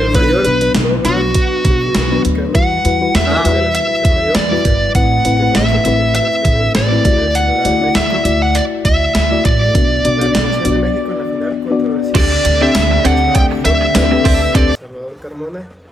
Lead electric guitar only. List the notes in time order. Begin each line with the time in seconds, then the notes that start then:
Already playing: C5
0.15 B4
1.05 F#4
2.55 F#5
3.15 E5
3.75 E5
4.36 D5
4.96 F#5
5.56 E5
6.15 E5
6.75 D5
7.35 F#5
7.95 E5
8.42 F#5
8.55 D5
8.85 E5
9.45 D5
12.16 D5
12.62 E5
13.06 F#5
13.35 G5
13.65 E5
14.56 D5